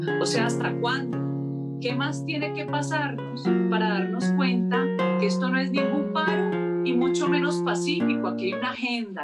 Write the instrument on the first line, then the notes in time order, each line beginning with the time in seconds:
hollow-body jazz guitar
Already playing: F3 F4
0.08 D3 G#4
0.35 C#3 F3 A#3
1.13 C#3
1.89 C#3
2.42 G#4
2.68 C#3
3.18 B4
3.45 F#3 A#3 F4 F#4
3.99 F#4
4.22 F#3
4.73 A#4
4.99 F#3 C5
5.76 G#3 C#5
6.27 F#3 G#4
6.52 F3 F4
7.01 F4
7.26 F3
8.00 A#2 A#3 D4
8.52 C#5